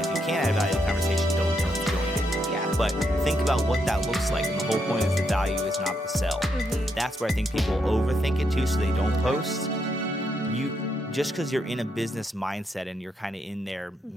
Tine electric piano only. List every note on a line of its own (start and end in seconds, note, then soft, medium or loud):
0.00 0.11 E3 loud
0.00 0.12 G3 medium
0.00 0.13 B3 medium
0.00 0.13 D4 medium
0.00 0.14 G4 loud
0.14 0.68 E3 medium
0.14 0.69 G3 medium
0.14 0.70 B3 medium
0.14 0.70 D4 medium
0.14 0.71 G4 medium
0.70 2.27 E3 medium
0.70 2.28 G3 medium
0.70 2.29 B3 medium
0.74 2.29 D4 medium
0.74 2.30 G4 medium
2.28 2.96 E3 medium
2.28 2.97 G3 medium
2.28 2.98 B3 medium
2.33 2.99 D4 medium
2.33 3.00 A4 medium
2.98 4.68 D3 loud
2.98 4.69 F#3 medium
2.98 4.70 A3 medium
3.03 4.71 C#3 medium
3.03 4.71 F#4 loud
4.70 5.26 D3 medium
4.70 5.26 F#3 medium
4.70 5.26 A3 medium
4.70 5.27 C#4 medium
4.70 5.27 F#4 medium
7.54 11.30 D3 medium
7.54 11.32 F#3 medium
7.58 11.33 A3 medium
7.58 11.34 C#4 medium
7.64 11.36 F#4 loud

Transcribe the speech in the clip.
If you can't add value to the conversation, don't don't, say join anything. it. Yeah. But think about what that looks like and the whole point is the value is not the sell. Mhm. That's where I think people overthink it too so they don't Okay. post. You just cuz you're in a business mindset and you're kind of in there Mm-hmm.